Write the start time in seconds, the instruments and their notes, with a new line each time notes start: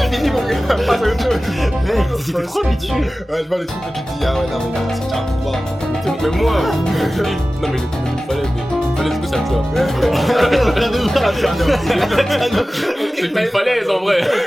Already playing: trombone B3, cavaquinho G4 B4 F5
0.00 picked electric bass G2, nylon-string guitar D3
0.12 nylon-string guitar F3 B3, cavaquinho G4 B4 F5, pandeiro, tamborim, shaker
0.16 nylon-string guitar D4
0.24 trombone A3, cavaquinho D4 G4 B4, pandeiro, shaker, surdo
0.28 cavaquinho F5
0.37 picked electric bass G2, trombone G3, cavaquinho G4 B4 F5, pandeiro, tamborim, shaker
0.52 picked electric bass D2, nylon-string guitar G2 F3 B3 D4, cavaquinho D4 G4 B4 F5, pandeiro, tamborim, shaker, surdo
0.65 cavaquinho G4 B4 F5, pandeiro, shaker
0.77 muted cavaquinho stroke, pandeiro
0.90 nylon-string guitar F3 B3 D4, picked electric bass G3, trombone B3, cavaquinho G4 B4 F5, pandeiro, tamborim, shaker
1.05 picked electric bass D2, nylon-string guitar D3, pandeiro, shaker, surdo
1.18 nylon-string guitar F3 B3 D4, cavaquinho G4 B4 F5, pandeiro, tamborim, shaker
1.31 trombone C4, cavaquinho D4 G4 B4 F5, pandeiro, tamborim, shaker
1.43 picked electric bass G2, nylon-string guitar G3 D4 E4, cavaquinho G4 B4 F5, pandeiro, shaker
1.57 picked electric bass C2, nylon-string guitar E3 G3 C4, trombone C4, cavaquinho E4 G4 C5, surdo
1.71 picked electric bass C2, nylon-string guitar E3 G3 C4, trombone C4, cavaquinho E4 G4 C5, surdo
1.95 picked electric bass C2, nylon-string guitar E3 G3 C4, trombone C4, cavaquinho E4 G4 C5, surdo
2.63 picked electric bass C2, nylon-string guitar E3 G3 C4, trombone C4, cavaquinho E4 G4 C5, surdo
2.88 picked electric bass C2, nylon-string guitar E3 G3 C4, trombone C4, cavaquinho E4 G4 C5, surdo
3.68 picked electric bass A1, nylon-string guitar A2, cavaquinho G4 C5 E5 A5, pandeiro, shaker, surdo
3.82 cavaquinho C5 E5 A5, pandeiro, tamborim, shaker
3.94 nylon-string guitar G3 C4 E4, muted cavaquinho stroke, pandeiro, tamborim
4.06 picked electric bass A1, cavaquinho C5 E5 A5, pandeiro, shaker, surdo
4.21 picked electric bass E2, nylon-string guitar E3 G3 C4 E4, pandeiro, tamborim, shaker, surdo
4.35 cavaquinho C5 E5 A5, pandeiro, tamborim, shaker
4.47 trombone A#3, cavaquinho G4 C5 E5 A5, pandeiro
4.59 picked electric bass A1, cavaquinho C5 E5 A5, pandeiro, shaker, surdo
4.73 picked electric bass G1, nylon-string guitar G2 E3 A#3 C4, cavaquinho E4 A#4 C5 E5, pandeiro, tamborim, shaker, surdo
4.86 cavaquinho A#4 C5 E5, pandeiro, tamborim, shaker
4.99 trombone C4, muted cavaquinho stroke, pandeiro, shaker, surdo
5.11 picked electric bass G1, nylon-string guitar E3 A#3 C4, cavaquinho A#4 C5 E5, pandeiro, tamborim, shaker
5.27 picked electric bass G1, nylon-string guitar G2, pandeiro, shaker, surdo
5.40 cavaquinho A#4 C5 E5, pandeiro, shaker
5.52 nylon-string guitar E3 A#3 C4, trombone D4, cavaquinho E4 A#4 C5 E5, pandeiro, tamborim
5.65 picked electric bass G1, cavaquinho A#4 C5 E5, pandeiro, shaker, surdo
5.79 picked electric bass F#1, nylon-string guitar F#2 E3 A#3 C#4, trombone D#4, cavaquinho F#4 A#4 C#5 E5, pandeiro, shaker, surdo
5.93 nylon-string guitar E3 A#3 C#4, cavaquinho A#4 C#5 E5, pandeiro, tamborim, shaker
6.05 trombone C#4, muted cavaquinho stroke, pandeiro, tamborim, shaker
6.18 picked electric bass F#1, nylon-string guitar E3 A#3 C#4, trombone E4, cavaquinho A#4 C#5 E5, pandeiro, shaker, surdo
6.33 picked electric bass C#2, nylon-string guitar C#3, pandeiro, tamborim, shaker, surdo
6.46 cavaquinho A#4 C#5 E5, pandeiro, tamborim, shaker
6.58 nylon-string guitar E3 A#3 C#4, cavaquinho F#4 A#4 C#5 E5, pandeiro
6.71 picked electric bass F#1, cavaquinho A#4 C#5 E5, pandeiro, shaker, surdo
6.85 picked electric bass F1, nylon-string guitar F3 B3 D4 A4, cavaquinho F4 A4 B4 D5, pandeiro, tamborim, shaker, surdo
6.99 nylon-string guitar B3 D4 A4, cavaquinho A4 B4 D5, pandeiro, tamborim, shaker
7.12 muted cavaquinho stroke, pandeiro, surdo
7.24 picked electric bass F1, nylon-string guitar B3 D4 A4, cavaquinho A4 B4 D5, pandeiro, tamborim, shaker
7.38 picked electric bass F1, nylon-string guitar F3, pandeiro, shaker, surdo
7.53 cavaquinho A4 B4 D5, pandeiro, shaker
7.65 nylon-string guitar B3 D4 A4, cavaquinho F4 A4 B4 D5, pandeiro, tamborim
7.77 picked electric bass D#2, cavaquinho A4 B4 D5, pandeiro, shaker, surdo
7.91 picked electric bass E1, nylon-string guitar E3 B3 D4 G#4, cavaquinho E4 G#4 B4 D5, pandeiro, shaker, surdo
8.05 nylon-string guitar B3 D4 G#4, cavaquinho G#4 B4 D5, pandeiro, tamborim, shaker
8.17 muted cavaquinho stroke, pandeiro, tamborim
8.30 picked electric bass E1, nylon-string guitar B3 D4 G#4, cavaquinho G#4 B4 D5, pandeiro, shaker, surdo
8.44 picked electric bass B1, nylon-string guitar B2, pandeiro, tamborim, shaker, surdo
8.58 cavaquinho G#4 B4 D5, pandeiro, tamborim, shaker
8.69 nylon-string guitar B3 D4 G#4, cavaquinho E4 G#4 B4 D5, trombone F4, pandeiro, surdo
8.81 picked electric bass C2, cavaquinho G#4 B4 D5, pandeiro, shaker, surdo
8.96 picked electric bass D#2, nylon-string guitar D#3 A3 B3 F#4, cavaquinho D#4 A4 B4 D#5, trombone D#4, pandeiro, tamborim, shaker, surdo
9.08 nylon-string guitar A3 B3, cavaquinho A4 B4 D#5, pandeiro, tamborim, shaker
9.13 nylon-string guitar F#4
9.22 trombone C#4, muted cavaquinho stroke, pandeiro, surdo
9.34 picked electric bass D#2, nylon-string guitar A3 B3 F#4, cavaquinho A4 B4 D#5, pandeiro, tamborim, shaker
9.49 picked electric bass D#2, nylon-string guitar D#3, pandeiro, shaker, surdo
9.63 cavaquinho A4 B4 D#5, pandeiro, shaker
9.74 nylon-string guitar A3 B3 F#4, trombone C#4, cavaquinho D#4 A4 B4 D#5, pandeiro, tamborim, shaker
9.87 picked electric bass B1, cavaquinho A4 B4 D#5, pandeiro, shaker, surdo
10.01 picked electric bass E2, nylon-string guitar E3 B3 D4 G#4, trombone D4, cavaquinho E4 G#4 B4 D5, pandeiro, shaker, surdo
10.15 nylon-string guitar B3 D4 G#4, cavaquinho G#4 B4 D5, pandeiro, tamborim, shaker
10.28 trombone B3, muted cavaquinho stroke, pandeiro, tamborim
10.41 picked electric bass E2, nylon-string guitar B3 D4 G#4, cavaquinho G#4 B4 D5, pandeiro, shaker, surdo
10.55 picked electric bass B1, nylon-string guitar B2, pandeiro, tamborim, shaker, surdo
10.69 cavaquinho G#4 B4 D5, pandeiro, tamborim, shaker
10.81 trombone G#3, nylon-string guitar B3 D4 G#4, cavaquinho E4 G#4 B4 D5, pandeiro, shaker, surdo
10.92 picked electric bass E2, cavaquinho G#4 B4 D5, pandeiro, shaker, surdo
11.07 picked electric bass E2, nylon-string guitar E3, cavaquinho E4 G#4 B4 D5, pandeiro, tamborim, shaker, surdo
11.20 nylon-string guitar B3 D4 G#4, cavaquinho G#4 B4 D5, pandeiro, tamborim, shaker
11.34 picked electric bass D2, muted cavaquinho stroke, pandeiro, surdo
11.45 nylon-string guitar B3 D4 G#4, cavaquinho G#4 B4 D5, pandeiro, tamborim, shaker
11.60 picked electric bass E2, nylon-string guitar B2, pandeiro, shaker, surdo
11.74 cavaquinho G#4 B4 D5, pandeiro, shaker
11.85 picked electric bass G#2, nylon-string guitar B3 D4 G#4, cavaquinho E4 G#4 B4 D5, pandeiro, tamborim
11.98 cavaquinho G#4 B4 D5, pandeiro, shaker, surdo
12.12 nylon-string guitar G2 F3 B3 D4, picked electric bass G2, cavaquinho F4 G4 B4 D5, pandeiro, shaker, surdo
12.26 nylon-string guitar F3 B3 D4, cavaquinho G4 B4 D5, pandeiro, tamborim, shaker
12.38 muted cavaquinho stroke, pandeiro, tamborim, shaker
12.50 picked electric bass G2, nylon-string guitar F3 B3 D4, cavaquinho G4 B4 D5, pandeiro, shaker, surdo